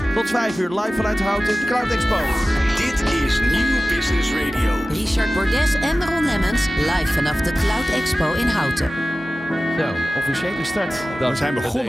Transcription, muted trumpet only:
0.02 0.53 C#4 medium
0.86 1.13 D#4 medium
1.11 1.38 F#4 medium
1.40 1.73 G#4 medium
1.72 1.82 B4 medium
1.81 2.21 A4 loud
2.20 2.45 F#4 medium
2.46 3.03 E4 medium
3.01 3.30 A4 medium
3.28 3.99 G#4 loud
3.98 4.51 F#4 loud
4.52 4.88 A4 medium
5.18 5.43 C5 medium
5.45 5.99 G#4 loud
5.98 6.52 E4 medium
6.52 7.07 F#4 loud
7.06 7.31 G#4 medium
7.32 7.61 D#4 medium
7.59 8.16 F#4 loud
8.14 8.87 G#4 loud
8.86 9.51 C#4 medium
9.51 9.80 F#4 medium
9.79 9.93 G#4 medium
9.94 10.35 G#4 medium
10.33 10.90 F#4 medium
10.89 11.44 E4 medium
11.42 11.66 D#4 medium

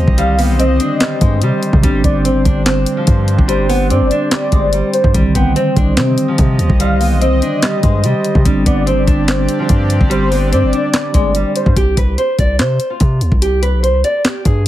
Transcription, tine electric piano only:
0.00 1.80 D3 medium
0.00 1.78 D#3 medium
0.00 1.79 G3 medium
0.00 1.80 C4 medium
1.81 5.09 D3 medium
1.81 5.10 G3 medium
1.81 5.11 C4 medium
1.86 5.12 D4 medium
5.12 8.40 D#3 medium
5.12 8.41 G3 medium
5.12 8.42 C4 medium
5.17 8.41 D3 medium
8.43 11.71 D3 medium
8.43 11.72 G3 medium
8.43 11.73 C4 medium
8.48 11.74 D4 medium

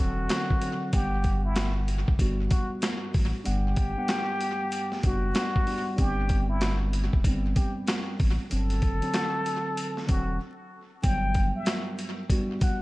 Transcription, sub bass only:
0.00 0.27 E1 medium
0.94 2.04 G1 loud
2.08 2.19 F#1 medium
2.19 2.48 G1 loud
3.15 3.32 A1 medium
3.47 3.75 G1 loud
3.77 3.95 G1 medium
5.04 5.33 F#1 loud
5.99 7.09 G1 loud
7.14 7.24 E1 medium
7.25 7.53 G1 loud
8.20 8.38 A1 medium
8.52 8.80 G1 loud
8.83 9.00 F#1 medium
10.09 10.38 E1 medium
11.04 11.51 G1 loud

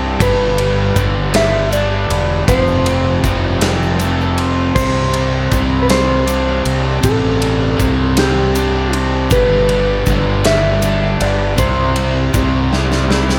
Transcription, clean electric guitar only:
0.22 1.36 B4 medium
1.36 1.73 E5 loud
1.73 2.44 D5 loud
2.49 3.30 C5 loud
4.75 5.78 C5 loud
5.82 5.89 B4 medium
5.91 6.62 C5 loud
7.05 8.18 A4 medium
8.19 8.99 G4 loud
9.32 10.46 B4 loud
10.47 11.18 E5 loud
11.22 11.57 D5 medium
11.59 13.06 C5 medium

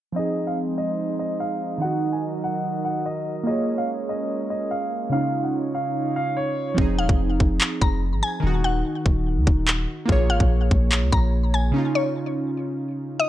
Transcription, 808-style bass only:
6.78 7.00 F1 loud
6.99 7.09 D#1 loud
7.09 7.39 F1 loud
7.40 7.60 F1 loud
7.82 8.14 F1 loud
8.12 8.22 G#1 medium
8.44 8.83 D#1 loud
9.06 9.38 D#1 loud
9.37 9.46 D#2 loud
9.47 9.87 D#1 loud
10.09 10.31 A#1 loud
10.30 10.40 G#1 loud
10.40 10.70 A#1 loud
10.71 11.04 A#1 loud
11.02 11.12 C#2 loud
11.13 11.72 A#1 loud

